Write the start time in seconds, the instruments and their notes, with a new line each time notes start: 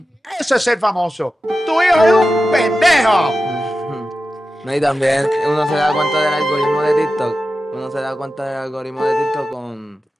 1.44 hammered dulcimer A4
1.50 hammered dulcimer G4, erhu G5
1.95 guzheng A2, hammered dulcimer A4, erhu A5
2.20 hammered dulcimer F4, erhu F5
2.27 hammered dulcimer F4
2.36 hammered dulcimer F4
2.44 hammered dulcimer F4
2.51 hammered dulcimer F4
2.59 hammered dulcimer F4
2.67 hammered dulcimer F4, erhu F5
2.74 hammered dulcimer F4
2.90 hammered dulcimer G4, erhu G5
2.98 hammered dulcimer G4
3.05 hammered dulcimer G4
3.12 hammered dulcimer G4
3.21 hammered dulcimer G4
3.29 hammered dulcimer G4
3.36 hammered dulcimer G4
3.43 hammered dulcimer G4
5.22 hammered dulcimer A4, erhu A5
5.68 guzheng G3, hammered dulcimer G4
5.72 erhu G5
5.94 hammered dulcimer C5, erhu C6
6.40 hammered dulcimer C5, erhu C6
6.63 hammered dulcimer A4, erhu A5
6.72 hammered dulcimer A4
6.80 hammered dulcimer A4
6.85 hammered dulcimer A4
6.93 hammered dulcimer A4
7.00 hammered dulcimer A4
7.07 hammered dulcimer A4
7.16 hammered dulcimer A4
8.98 hammered dulcimer A4, erhu A5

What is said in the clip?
Eso es ser famoso. Tu hijo es un pendejo. No, y también uno se da cuenta del algoritmo de TikTok. Uno se da cuenta del algoritmo de TikTok con...